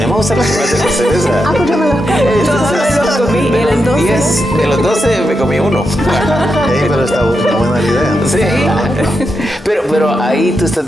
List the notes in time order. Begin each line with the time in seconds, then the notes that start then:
Already playing: G1 G3 A#3 F4 A4 D5
0.18 G1
0.29 G3 A#3 F4 G4 A4
0.73 G1
0.83 G3 A#3 F4 A4 D5
1.07 D5
1.11 G1 C5
1.26 G3 A#3 F4 A4
1.54 F1 A#4
1.64 G3 B3 C4 A4 B4
1.92 A1
2.07 G3 B3 C4 A4
2.21 C5
2.35 A1
2.46 G3 B3 C4 A4
2.75 E5
2.89 A1
2.99 G3 B3 C4 A4 D5
3.27 A1 C5
3.42 G3 B3 C4 A4
3.70 A1 A4
3.81 G3 B3 C4 A4 B4
4.09 A1
4.23 G3 B3 C4 A4
4.37 C5
4.51 A1
4.62 G3 B3 C4 A4
4.91 E5
5.05 A1
5.16 G3 B3 C4 A4
5.43 G1
5.59 G3 A#3 F4 A4
5.72 D5
5.86 G1
5.97 G3 A#3 F4 A#4 A5
6.24 G1
6.40 G3 A#3 F4 A4
6.53 D5
6.67 G1
6.79 G3 A#3 F4 A4
7.07 F5
7.21 G1
7.32 G3 A#3 F4 A4 D5
7.60 G1 C5
7.75 G3 A#3 F4 A4
7.88 D5
8.02 G1
8.13 G3 A#3 F4 A4
8.41 G1
8.56 G3 A#3 F4 A4
8.84 G1
8.94 G3 A#3 F4 A4
9.91 G3 A#3 F4 A4
10.29 G3 B3 C4 A4
10.57 A1
10.72 G3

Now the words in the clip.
no me gustan los con cereza. Ah, pues yo me los comí. Todos me los comí, eran dos de los 12 me comí uno. pero está una buena idea. Sí. Pero, pero ahí tú estás